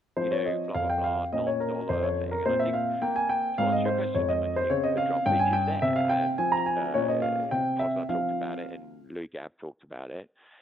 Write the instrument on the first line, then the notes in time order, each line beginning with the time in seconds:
grand piano
0.17 F3 C4 C5
0.31 C#5
0.46 D#5
0.74 F2 F5
0.89 G5
1.04 F5
1.32 A#2 C#4 D#5
1.47 C#5
1.60 A#4
1.89 F2 C5
2.03 C#5
2.31 A#4
2.46 A#2 C4 C5
2.59 E5
2.73 F5
3.02 A#3 G5
3.16 G#5
3.29 G5
3.58 G#2 C4 F5
3.72 D#5
3.86 C5
4.15 F2 C#5
4.29 D#5
4.56 C5
4.70 C#3 C4 C#5
4.83 D#5
4.97 F5
5.26 G2 C#4 G5
5.40 G#5
5.53 G5
5.82 C3 C4 E5
5.96 F5
6.09 G5
6.38 F3 C4 G#5
6.52 A#5
6.66 G#5
6.94 A#2 C#4 C#5
7.08 D#5
7.22 F5
7.51 C3 C4 G5
7.79 E5
8.09 F3 C4 F4 F5